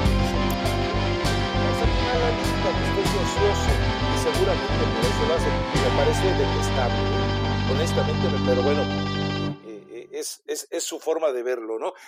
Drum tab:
CC |------|x-----|------|x-----|
HH |x-x-x-|--x-x-|x-x-x-|------|
SD |----o-|----o-|----o-|o-----|
BD |o-----|o-----|o-----|------|

CC |------|
HH |------|
SD |------|
BD |------|